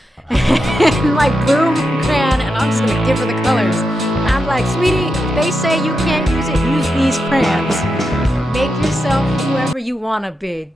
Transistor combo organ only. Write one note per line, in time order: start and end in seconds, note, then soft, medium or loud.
0.32 2.29 F#3 medium
0.32 4.24 C#4 soft
0.32 2.29 B4 medium
0.32 2.29 D#5 medium
2.32 4.28 E3 medium
2.32 4.27 A4 medium
2.32 4.28 E5 medium
4.28 6.25 F#3 medium
4.28 6.25 C#4 soft
4.28 9.73 B4 medium
4.28 6.25 D#5 medium
6.27 8.23 G#3 medium
6.27 8.23 E4 medium
6.27 8.23 E5 medium
8.26 9.73 F#3 medium
8.26 9.73 C#4 medium
8.26 9.73 D#5 medium